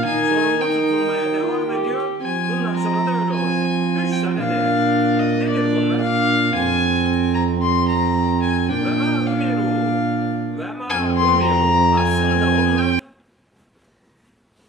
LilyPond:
<<
  \new Staff \with { instrumentName = "Violin" } { \time 4/4 \key f \dorian \tempo 4 = 111 aes''4 g''2 r4 | aes''4 bes''4 aes''4. g''8 | f''4. ees''8 d''4 f''4 | aes''4. bes''8 c'''8 bes''4 aes''8 |
g''4 f''2~ f''8 r8 | aes''8 c'''8 bes''4 aes''4. g''8 | }
  \new Staff \with { instrumentName = "Viola" } { \time 4/4 \key f \dorian ees'4 ees'4. f'8 g'4 | c'2 c'2 | d'2 d'4 d'4 | c'2 c'2 |
d'4 d'2~ d'8 r8 | c'2 c'2 | }
  \new Staff \with { instrumentName = "Trombone" } { \clef bass \time 4/4 \key f \dorian ees2.~ ees8 r8 | f1 | bes,1 | f,1 |
bes,2.~ bes,8 r8 | f,1 | }
>>